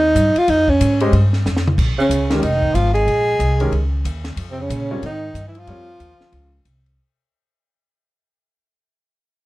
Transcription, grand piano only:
1.01 G#3 C#4 G4 C5 D#5
2.31 D#3 G#3 C#4 G4 A#4
3.61 D#3 G#3 C#4 G4 A#4
4.91 G3 C4 F4 A#4 C#5
5.68 G3 C4 F4 A#4 C#5

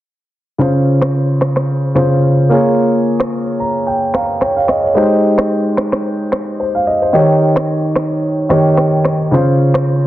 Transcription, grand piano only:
0.58 C#3 C#4 F4 C5
1.95 C#3 C#4 F4 C5
2.49 A#3 F4 G#4 C#5
3.60 A#5
3.87 G5
4.14 F5 A#5
4.42 C#5 G5
4.57 F5
4.69 D#5
4.84 C#5
4.95 G#3 D#4 G4 C5
6.60 C5
6.75 F5
6.87 D#5
7.02 C5
7.13 D#3 D#4 G4 C#5
8.49 D#3 D#4 G4 C#5
9.31 C#3 C#4 F4 C5

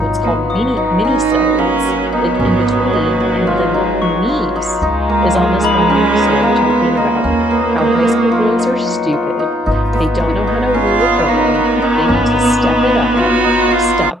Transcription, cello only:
0.24 A#3
0.52 F#3
1.05 D#4
1.58 C#4
2.13 B3
2.92 A#3
3.47 G#3
5.08 G#3
5.35 F3
5.89 C#4
6.43 B3
6.97 A#3
7.78 G#3
8.34 F#3
9.94 B3
10.14 A#3
10.21 G#3
10.75 F4
11.28 D#4
11.82 C#4
12.36 B3
12.62 A#3
13.16 F#4
13.72 F4

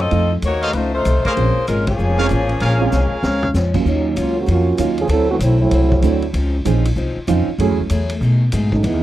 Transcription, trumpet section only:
0.63 A4 C5 D#5 F5
1.25 G#4 A#4 C#5 F5
2.19 G#4 A#4 C#5 F5
2.61 G#4 A#4 C#5 F5

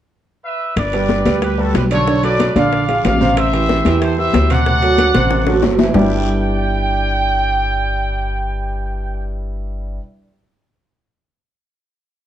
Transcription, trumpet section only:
0.45 B4 E5
0.78 B4 D5
1.43 G4 B4
1.59 F#4 A4
1.75 G4 B4
1.92 A4 C#5
2.24 B4 D5
2.56 D5 F5
3.05 D5 F5
3.37 C5 E5
4.03 A4 C5
4.18 C5 E5
4.51 D5 F#5
5.95 G5

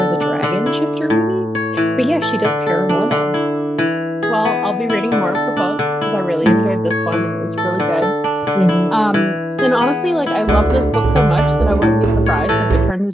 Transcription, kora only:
Already playing: D3 B3 E4
0.00 A4
0.21 D4
0.43 D3
0.66 E4
1.10 A2
1.55 C#5
1.77 E3
2.22 A4
2.44 D3
2.66 A4
2.89 D4
3.11 D3
3.34 E4
3.78 E3
4.23 G#4
4.45 B3
4.90 E4
5.12 D3
5.35 A4
5.57 D4
5.79 D3
6.01 E4
6.46 A2
6.90 C#5
7.12 E3
7.58 A4
7.80 D3
8.02 A4
8.24 D4
8.47 D3
8.69 E4
9.14 E3
9.59 G#4
9.81 B3
10.26 E4
10.49 D3
10.94 D4
11.16 D3
11.37 D4
11.82 A2
12.26 C#5
12.49 E3 A4

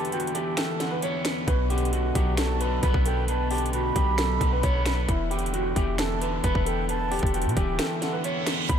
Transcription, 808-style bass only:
1.48 B1
2.15 B1
2.83 B1
2.94 B1
3.96 B1
4.41 B1
4.63 B1
5.09 E1
5.76 E1
6.44 E1
6.55 E1
7.23 E1
7.45 B2
7.57 D1
8.69 B1

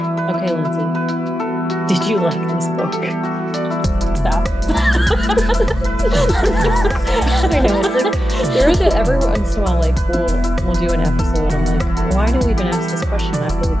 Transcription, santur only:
Already playing: E4 F#4 A4 B4 D5
0.17 B4
0.34 E4
0.65 E4
0.95 B4
1.09 E4
1.40 A4
1.70 F#4
2.00 E4
2.17 A4
2.48 E4
2.78 G4
2.93 A4
3.23 F#4
3.54 D5
3.70 E4
4.01 E4
4.32 E4
4.46 B4
4.76 E4
5.07 B4
5.24 E4
5.54 E4
5.85 B4
5.99 E4
6.29 A4
6.60 F#4
6.90 E4
7.07 A4
7.38 E4
7.69 G4
7.83 A4
8.13 F#4
8.43 D5
8.60 E4
8.91 E4
9.21 E4
9.36 B4
9.66 E4
9.96 B4
10.13 E4
10.44 E4
10.74 B4
10.89 E4
11.19 A4
11.50 F#4
11.80 E4
11.97 A4
12.27 E4
12.57 G4
12.72 A4
13.03 F#4
13.33 D5
13.50 E4

